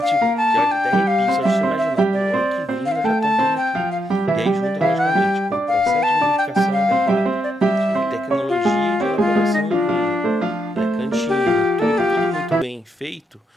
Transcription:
<<
  \new Staff \with { instrumentName = "Flute" } { \time 4/4 \key f \major \tempo 4 = 171 f''4 a''4 g''4 f''4 | e''4 e''8 e''8 d''4. r8 | f''32 e''32 f''16 g''8 a''4 g''4 f''8 r8 | r4 d''8 f''8 g''4. r8 |
f''4 a''4 g''8 g''8 f''4 | e''4 d''8 e''2 r8 | f'4. g'8 f'4 ees'8 d'8~ | d'2~ d'8 r4. |
g'4. a'8 g'4 f'8 e'8 | }
  \new Staff \with { instrumentName = "Grand piano" } { \time 4/4 \key f \major <d' d'' d'''>8 <bes bes' bes''>4 <d' d'' d'''>4 <g g' g''>4 <c' c'' c'''>8 | <g g' g''>8 <c' c'' c'''>4 <g g' g''>4 <c' c'' c'''>4 <c' c'' c'''>8~ | <c' c'' c'''>8 <a a' a''>4 <c' c'' c'''>4 <f f' f''>4 <g g' g''>8 | <e e' e''>8 <g g' g''>4 <e e' e''>4 <g g' g''>4 <d' d'' d'''>8~ |
<d' d'' d'''>8 <b b' b''>4 <d' d'' d'''>4 <g g' g''>4 <c' c'' c'''>8 | <g g' g''>8 <c' c'' c'''>4 <g g' g''>4 <c' c'' c'''>4 <des' des'' des'''>8 | r8 <aes aes' aes''>4 <c' c'' des''>8 <aes aes' aes''>8 <aes aes' aes''>4 <f f' f''>8 | <f f' f''>4 <a a' c''>8 <f f' f''>4 <a a' c''>4 <bes bes' d''>8~ |
<bes bes' d''>8 <f f' f''>4 <bes bes' d''>8 <f f' f''>8 <f f' f''>4 <e e' e''>8 | }
>>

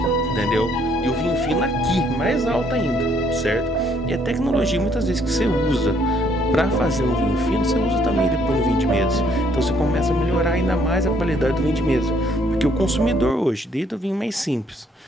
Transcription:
<<
  \new Staff \with { instrumentName = "Violin section" } { \time 3/4 \key a \minor \tempo 4 = 81 b''4 gis''8 e''8 gis''4 | e''2~ e''8 r8 | r4 b'4 a'4 | e'8 f'8 e'8 f'8 e'8 a'8 |
f'8 e'8 d'8 f'8 e'8 d'8 | e'2~ e'8 r8 | }
  \new Staff \with { instrumentName = "Ambient pad" } { \time 3/4 \key a \minor <b e' b'>2.~ | <b e' b'>2. | <c' a' e''>2.~ | <c' a' e''>2. |
<f b b'>2. | <a e' c''>2. | }
  \new Staff \with { instrumentName = "Felt piano" } { \time 3/4 \key a \minor << { b'2 b'4 | a'4 gis'4 e''4 | d''2. | c''2 e''4 |
d''2 b'4 | a'2~ a'8 d''8 | } \\ { \tuplet 3/2 { e,8 b,8 b8 e'8 b'8 e'8 b8 b,8 b8 } | \tuplet 3/2 { e,8 b,8 b8 e'8 b'8 e'8 b8 b,8 b8 } | \tuplet 3/2 { a,,8 e,8 c'8 e'8 b'8 e'8 c'8 e,8 c'8 } | \tuplet 3/2 { a,,8 e,8 c'8 e'8 c''8 e'8 c'8 e,8 c'8 } |
\tuplet 3/2 { b,,8 b,8 d'8 f'8 b'8 f'8 d'8 b,8 d'8 } | \tuplet 3/2 { a,,8 e,8 c'8 e'8 c''8 e'8 c'8 e,8 c'8 } | } >> }
  \new Staff \with { instrumentName = "Sub bass" } { \clef bass \time 3/4 \key a \minor e,,2.~ | e,,2. | a,,2.~ | a,,2. |
b,,2. | a,,2. | }
>>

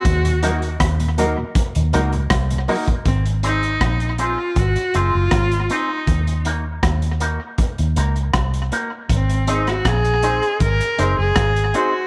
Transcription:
<<
  \new Staff \with { instrumentName = "Upright piano" } { \time 4/4 \key aes \mixolydian \tempo 4 = 80 r8 <ees' ges' bes' ees''>16 r8. <ees' ges' bes' ees''>16 r8 <bes' ees''>16 <ees' ges' bes' ees''>16 r8. <ees' ges' bes' ees''>16 r16 | r1 | r1 | r8 <ees' aes' c'' ees''>16 r8. <ees' aes' c'' ees''>16 r8. <ees' aes' c'' ees''>16 r8. <ees' aes' c'' ees''>16 r16 | }
  \new Staff \with { instrumentName = "Viola" } { \time 4/4 \key aes \mixolydian ges'4 r2. | c'8 ees'4 f'8 ges'8 f'4 ees'8~ | ees'8 r2. r8 | c'8 ees'16 ges'16 aes'4 bes'8. aes'8. ges'8 | }
  \new Staff \with { instrumentName = "Clean electric guitar" } { \time 4/4 \key aes \mixolydian r8 <bes ees' ges' bes'>8 r8 <bes ees' ges' bes'>8 r8 <bes ees' ges' bes'>8 r8 <bes ees' ges' bes'>8 | r8 <c' ees' aes' c''>8 r8 <c' ees' aes' c''>8 r8 <c' ees' aes' c''>8 r8 <c' ees' aes' c''>8 | r8 <bes ees' ges' bes'>8 r8 <bes ees' ges' bes'>8 r8 <bes ees' ges' bes'>8 r8 <bes ees' ges' bes'>8 | r8 <c' ees' aes' c''>8 r8 <c' ees' aes' c''>8 r8 <c' ees' aes' c''>8 r8 <c' ees' aes' c''>8 | }
  \new Staff \with { instrumentName = "Tonewheel organ" } { \clef bass \time 4/4 \key aes \mixolydian << { r8 <ges bes ees'>8 r8 <ges bes ees'>8 r8 <ges bes ees'>8 r8 <ges bes ees'>8 | r1 | r1 | r1 | } \\ { r16 <ees, bes,>16 r8. <ees, bes,>16 r16 <ees, bes,>16 r16 <ees, bes,>16 r16 <ees, bes,>16 r16 <ees, bes,>16 r16 <ees, bes,>16 | r1 | r1 | r1 | } >> }
  \new Staff \with { instrumentName = "Fingered electric bass" } { \clef bass \time 4/4 \key aes \mixolydian ees,4 ees,8. r8 ees,16 des,8 c,8 r8 | aes,,4 bes,,8. r16 aes,,16 r16 ges,,16 ges,,16 aes,,8 r8 | ees,4 ees,8. r8 ees,16 des,8 c,8 r8 | aes,,4 bes,,8. r16 aes,,16 r16 ges,,16 ges,,16 aes,,8 r8 | }
  \new DrumStaff \with { instrumentName = "Drums" } \drummode { \time 4/4 <hh bd>16 hh16 hh16 hh16 <hh bd ss>16 hh16 hh8 <hh bd>16 hh16 hh16 hh16 <hh bd ss>16 hh16 hho16 <hh bd>16 | <hh bd>16 hh16 hh16 hh16 <hh bd ss>16 hh16 hh8 <hh bd>16 hh16 hh8 <hh bd ss>16 hh16 hh8 | <hh bd>16 hh16 hh8 <hh bd ss>16 hh16 hh8 <hh bd>16 hh16 hh16 hh16 <hh bd ss>16 hh16 hh8 | <hh bd>16 hh16 hh16 <hh ss>16 <hh bd ss>16 hh16 hh16 hh16 <hh bd>16 hh16 hh8 <hh bd ss>16 hh16 hh8 | }
>>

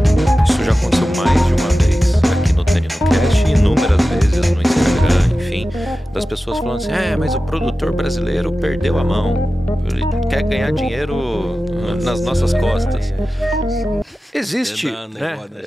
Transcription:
<<
  \new Staff \with { instrumentName = "Flute" } { \time 4/4 \key f \minor \tempo 4 = 137 r8 aes''16 aes''16 r4. r16 bes''16 bes''16 r8. | r1 | r1 | r1 |
r1 | r1 | r1 | r8 ees''16 ees''16 r4. ees''16 r4 r16 | }
  \new Staff \with { instrumentName = "Tonewheel organ" } { \clef bass \time 4/4 \key f \minor aes16 ees16 c'16 r8 bes16 r16 f16 f4 f4 | f8. aes16 bes16 c'16 r8 aes16 r8 ees'16 bes8 aes8~ | aes16 ees16 c'16 r8 bes16 r16 f16 f16 r8 ees16 f16 ees'16 f16 r16 | f8. aes16 bes16 c'16 r8 aes16 r8 ees'16 bes8 aes8~ |
aes16 ees16 c'16 r8 bes16 r16 f16 f4 f4 | f8. aes16 bes16 c'16 r8 aes16 r8 ees'16 bes8 aes8~ | aes16 ees16 c'16 r8 bes16 r16 f16 f4 f4 | f8. aes16 bes16 c'16 r8 aes16 r8 ees'16 bes8 aes8 | }
  \new Staff \with { instrumentName = "Upright bass" } { \clef bass \time 4/4 \key f \minor f,,16 r8 ees,16 f,,16 r16 ees,16 r16 f,16 ees,16 r16 f,,8. r16 ees,16 | f,,16 r8 ees,16 f,,16 r16 ees,16 r16 f,16 ees,16 r16 f,,8. r16 ees,16 | f,,16 r8 ees,16 f,,16 r16 ees,16 r16 f,16 ees,16 r16 f,,8 f,,16 f,,16 bes,,16 | r1 |
f,,1 | f,,1 | f,,1 | f,,1 | }
  \new DrumStaff \with { instrumentName = "Drums" } \drummode { \time 4/4 <hh bd>16 sn16 <hh bd>16 bd16 <hh sn>8 <hho bd>16 hh16 <hh sn>8 hh16 sn16 <hh sn>8 <hh sn>16 hh16 | <hh bd>16 hh16 <hh bd>8 <hh sn>8 <hh bd>8 hh8 hh8 <hh sn>16 sn16 <hh bd>16 hh16 | <hh bd>8 <hh sn>8 <hh sn>8 <hh bd>16 hh16 hh8 <hh sn>32 <hh sn>32 <hh sn>32 <hh sn>32 <hh sn>8 <hh sn>16 hh16 | r4 r4 r4 r4 |
r4 r4 r4 r4 | r4 r4 r4 r4 | r4 r4 r4 r4 | r4 r4 r4 r4 | }
>>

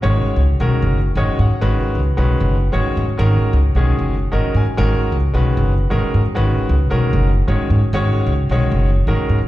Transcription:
<<
  \new Staff \with { instrumentName = "Grand piano" } { \time 7/8 \key gis \minor \tempo 4 = 133 << { r2 r8 dis''8 fis''8 | r2. r8 | r2 r8 dis''8 gis''8 | r2. r8 |
r2. r8 | r2. r8 | } \\ { <dis gis cis' fis' cis''>8. r8 <dis gis cis' fis' ais'>8. r8 <dis gis cis' fis' cis''>8. r16 | <dis gis cis' fis' b'>8. r8 <dis gis cis' fis' b'>8. r8 <dis gis cis' fis' cis''>8. r16 | <dis gis cis' fis' ais'>8. r8 <dis gis cis' fis' gis'>8. r8 <dis gis cis' fis' ais'>8. r16 | <dis gis cis' fis' ais'>8. r8 <dis gis cis' fis' b'>8. r8 <dis gis cis' fis' ais'>8. r16 |
<dis gis cis' fis' b'>8. r8 <dis gis cis' fis' ais'>8. r8 <dis gis cis' fis' cis''>8. r16 | <dis gis cis' fis' cis''>8. r8 <dis gis cis' fis' cis''>8. r8 <dis gis cis' fis' ais'>8. r16 | } >> }
  \new Staff \with { instrumentName = "Upright bass" } { \clef bass \time 7/8 \key gis \minor gis,,8 r16 cis,8 b,,16 r16 fis,,8. gis,,16 r16 gis,16 r16 | gis,,8 r16 cis,8 b,,16 r16 fis,,8. gis,,16 r16 gis,16 r16 | gis,,8 r16 cis,8 b,,16 r16 fis,,8. gis,,16 r16 gis,16 r16 | gis,,8 r16 cis,8 b,,16 r16 fis,,8. gis,,16 r16 gis,16 r16 |
gis,,8 r16 cis,8 b,,16 r16 fis,,8. gis,,16 r16 gis,16 r16 | gis,,8 r16 cis,8 b,,16 r16 fis,,8. gis,,16 r16 gis,16 r16 | }
>>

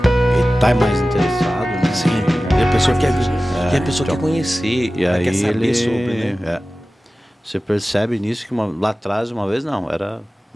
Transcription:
<<
  \new Staff \with { instrumentName = "Grand piano" } { \time 6/8 \key fis \major \tempo 4. = 43 b'4 gis'8 fis'4 r8 | fis'2.~ | fis'2. | }
  \new Staff \with { instrumentName = "Clean electric guitar" } { \time 6/8 \key fis \major <b, b dis' fis'>8 b8 dis'8 fis'8 dis'8 b8 | <fis, cis fis ais cis' fis'>2.~ | <fis, cis fis ais cis' fis'>2. | }
  \new Staff \with { instrumentName = "Fingered electric bass" } { \clef bass \time 6/8 \key fis \major b,,2. | fis,,2.~ | fis,,2. | }
  \new DrumStaff \with { instrumentName = "Drums" } \drummode { \time 6/8 <bd cymr>8 cymr8 <cymr sn>8 sn16 sn8 sn16 sn16 sn16 | <cymc bd>4. r4. | r4. r4. | }
>>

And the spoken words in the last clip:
ele está mais interessado, né? Sim. E, a pessoa quer vir, é, a pessoa então, quer conhecer, e aí quer saber ele, sobre, né? É, você percebe nisso que uma, lá atrás, uma vez, não, era